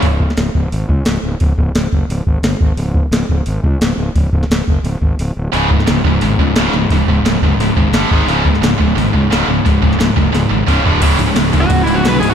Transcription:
0.02 C#1, kick, open hi-hat
0.20 kick
0.30 snare
0.37 C#1, snare, open hi-hat
0.55 C#1, kick
0.72 G#1, open hi-hat
0.89 C#2, kick
1.05 C#1, snare, open hi-hat
1.23 C#1
1.40 C#1, kick, open hi-hat
1.58 C#1, kick
1.75 C#1, snare, open hi-hat
1.92 F#1, kick
2.09 C#1, open hi-hat
2.27 G#1, kick
2.43 G1, snare, open hi-hat
2.61 G#1, kick
2.77 C#1, open hi-hat
2.95 kick
3.11 C#1, snare, open hi-hat
3.29 C#1, kick
3.46 G#1, open hi-hat
3.64 C#2, kick
3.81 C#1, snare, open hi-hat
3.98 C#1
4.15 C#1, kick, open hi-hat
4.33 C#1, kick
4.43 snare
4.50 C#1, snare, open hi-hat
4.68 F#1, kick
4.84 C#1, open hi-hat
5.01 G#1, kick
5.19 C#1, open hi-hat
5.37 D1
5.52 C#1 C#2 G#2 C#3, open hi-hat
5.70 C#2 G#2, kick
5.80 snare
5.86 C#1 C#2 G#2, snare, open hi-hat
6.04 C#1 C#2 G#2, kick
6.21 G#1 C#2 G#2, open hi-hat
6.38 C#2 G#2, kick
6.56 C#1 C#2 G#2 C#3, snare, open hi-hat
6.73 C#1 C#2 G#2, snare
6.90 C#1 C#2 G#2, kick, open hi-hat
7.08 C#1 C#2 G#2, kick
7.24 C#1 C#2 G#2, snare, open hi-hat
7.42 F#1 C#2 G#2, kick
7.59 C#1 C#2 G#2, open hi-hat
7.77 G#1 C#2 G#2, kick
7.93 G1 G2 D3 G3, snare, open hi-hat
8.10 G#1 G#2 D#3 G#3, kick
8.27 C#1 C#2 G#2 C#3, open hi-hat
8.45 C#2 G#2, kick
8.55 snare
8.62 C#1 C#2 G#2, snare, open hi-hat
8.78 C#1 C#2 G#2, kick
8.95 G#1 C#2 G#2, open hi-hat
9.13 C#2 G#2, kick
9.30 C#1 C#2 G#2 C#3, snare, open hi-hat
9.48 C#1 C#2 G#2
9.65 C#1 C#2 G#2, kick, open hi-hat
9.82 C#1 C#2 G#2, kick
9.93 snare
9.99 C#1 C#2 G#2, snare, open hi-hat
10.16 F#1 C#2 G#2, kick
10.33 C#1 C#2 G#2, snare, open hi-hat
10.49 G#1 C#2 G#2
10.67 C#1 C#2 G#2 C#3, kick, open hi-hat
10.83 D1 D2 A2 D3, floor tom
11.01 C#1 C#2 G#2 C#3, kick, crash
11.19 C#1 C#2 G#2 C#3, crash
11.27 C#2 G#2
11.36 C#1 C#2 G#2 C#3, snare, crash
11.53 C#2 G#2 C#3, kick, crash
11.61 C#2 G#2 F#4
11.70 C#1 C#2 G#2 C#3, kick, crash
11.83 C#1 G#2 E4
11.87 C#2 C#3, crash
11.94 C#2 G#2 F#4
12.03 B1 C#2 G#2 C#3, snare, crash
12.08 B4
12.12 C#2 G#2
12.20 C#1 C#2 G#2 C#3 G#4, crash
12.30 C#2 G#2 F#4

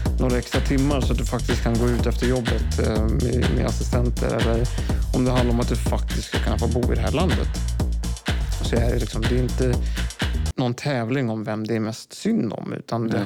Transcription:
Already playing: A#1
0.05 kick, closed hi-hat
0.18 closed hi-hat
0.29 A#1, snare, closed hi-hat, open hi-hat
0.43 closed hi-hat
0.53 kick, snare, clap, closed hi-hat
0.67 F#1, snare, closed hi-hat
0.78 snare, closed hi-hat, open hi-hat
0.91 kick, closed hi-hat
1.02 F#1, kick, closed hi-hat, open hi-hat
1.15 closed hi-hat
1.26 closed hi-hat, open hi-hat
1.39 F#1, closed hi-hat
1.50 kick, snare, clap, closed hi-hat
1.63 closed hi-hat
1.75 A#1, snare, closed hi-hat, open hi-hat
1.81 snare, closed hi-hat
1.87 snare, closed hi-hat
1.93 snare, closed hi-hat
1.99 kick, closed hi-hat
2.12 closed hi-hat
2.23 A#1, clap, closed hi-hat, open hi-hat
2.36 closed hi-hat
2.47 kick, snare, clap, closed hi-hat
2.60 D#2, closed hi-hat
2.71 closed hi-hat, open hi-hat
2.84 closed hi-hat
2.95 D#2, kick, closed hi-hat
3.09 closed hi-hat
3.20 closed hi-hat, open hi-hat
3.33 D#2, closed hi-hat
3.44 kick, snare, clap, closed hi-hat
3.57 closed hi-hat
3.68 A#1, snare, closed hi-hat, open hi-hat
3.81 closed hi-hat
3.93 kick, closed hi-hat
4.05 closed hi-hat
4.17 A#1, snare, closed hi-hat, open hi-hat
4.30 closed hi-hat
4.41 kick, snare, clap, closed hi-hat
4.54 F#1, snare, closed hi-hat
4.64 snare, closed hi-hat, open hi-hat
4.78 kick, closed hi-hat
4.89 F#1, kick, closed hi-hat, open hi-hat
5.02 closed hi-hat
5.13 closed hi-hat, open hi-hat
5.26 F#1, closed hi-hat
5.37 kick, snare, clap, closed hi-hat
5.50 closed hi-hat
5.62 A#1, snare, closed hi-hat, open hi-hat
5.75 closed hi-hat
5.86 kick, closed hi-hat
5.99 closed hi-hat
6.10 A#1, clap, closed hi-hat, open hi-hat
6.23 closed hi-hat
6.34 kick, snare, clap, closed hi-hat
6.47 D#2, closed hi-hat
6.59 closed hi-hat, open hi-hat
6.71 closed hi-hat
6.83 D#2, kick, closed hi-hat
6.95 closed hi-hat
7.07 closed hi-hat, open hi-hat
7.20 D#2, closed hi-hat
7.31 kick, snare, clap, closed hi-hat
7.44 closed hi-hat
7.55 A#1, snare, closed hi-hat, open hi-hat
7.68 closed hi-hat
7.79 kick, closed hi-hat
7.92 closed hi-hat
8.03 A#1, snare, closed hi-hat, open hi-hat
8.17 closed hi-hat
8.28 kick, snare, clap, closed hi-hat
8.40 F#1, snare, closed hi-hat
8.52 snare, closed hi-hat, open hi-hat
8.65 kick, closed hi-hat
8.76 F#1, kick, closed hi-hat, open hi-hat
8.89 closed hi-hat
9.01 closed hi-hat, open hi-hat
9.13 F#1, closed hi-hat
9.24 kick, snare, clap, closed hi-hat
9.37 closed hi-hat
9.48 A#1, snare, closed hi-hat, open hi-hat
9.62 closed hi-hat
9.73 kick, closed hi-hat
9.86 closed hi-hat
9.96 A#1, snare, clap, closed hi-hat, open hi-hat
10.10 closed hi-hat
10.21 kick, snare, clap, closed hi-hat
10.33 D#2, closed hi-hat
10.46 snare, closed hi-hat, open hi-hat

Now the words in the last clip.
några extra timmar så att du faktiskt kan gå ut efter jobbet eh, med, med assistenter eller om det handlar om att du faktiskt ska kunna få bo i det här landet. Så är det liksom, det är inte någon tävling om vem det är mest synd om utan det Nej.